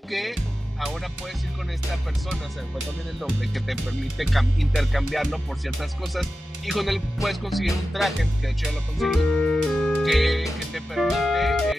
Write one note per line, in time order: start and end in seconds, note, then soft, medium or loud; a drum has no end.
0.37 1.14 G#1 medium
0.37 ride soft
0.85 hi-hat pedal soft
0.85 ride medium
1.18 muted upright bass stroke soft
1.18 ride soft
1.34 2.28 C2 medium
1.83 snare soft
1.83 hi-hat pedal soft
1.83 ride medium
2.15 kick soft
2.15 ride soft
2.31 3.09 C#2 medium
2.31 ride soft
2.81 hi-hat pedal medium
2.81 ride medium
3.12 muted upright bass stroke soft
3.28 3.74 G#1 medium
3.28 ride soft
3.78 4.23 G1 medium
3.78 hi-hat pedal soft
3.78 ride medium
4.10 ride soft
4.26 5.03 F#1 medium
4.26 ride soft
4.75 hi-hat pedal soft
4.75 ride medium
5.07 muted upright bass stroke soft
5.07 ride soft
5.23 6.17 C#2 medium
5.23 ride soft
5.73 hi-hat pedal soft
5.73 ride soft
6.06 ride soft
6.21 6.83 D#2 medium
6.21 ride soft
6.54 ride soft
6.71 hi-hat pedal medium
6.71 ride medium
6.87 7.02 G2 soft
7.03 7.17 A#2 medium
7.18 7.64 A#1 medium
7.18 snare soft
7.52 high tom medium
7.66 8.12 D#2 medium
7.66 snare soft
7.66 hi-hat pedal medium
8.00 snare medium
8.16 8.93 G#1 medium
8.16 kick medium
8.16 ride medium
8.64 hi-hat pedal soft
8.64 ride medium
8.97 9.13 D#2 medium
8.97 9.18 A#3 medium
8.97 9.17 G4 medium
9.13 10.08 D#2 medium
9.13 9.68 D#4 medium
9.13 9.68 A#4 medium
9.13 ride soft
9.62 hi-hat pedal soft
9.62 ride medium
9.66 10.46 C4 medium
9.66 10.46 G#4 medium
9.95 ride soft
10.12 11.06 D2 medium
10.12 ride soft
10.44 snare soft
10.62 hi-hat pedal soft
10.62 ride medium
10.95 11.14 F4 medium
10.95 11.14 D5 medium
11.10 11.72 C#2 medium
11.10 11.61 G#4 medium
11.10 11.63 F5 medium
11.10 snare soft
11.10 ride soft
11.42 kick soft
11.59 11.72 G#4 medium
11.59 11.72 D#5 medium
11.59 hi-hat pedal medium
11.59 ride medium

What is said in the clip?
que ahora puedes ir con esta persona, se me fue también el nombre, que te permite intercambiarlo por ciertas cosas y con él puedes conseguir un traje, que de hecho ya lo conseguí, que, que te permite,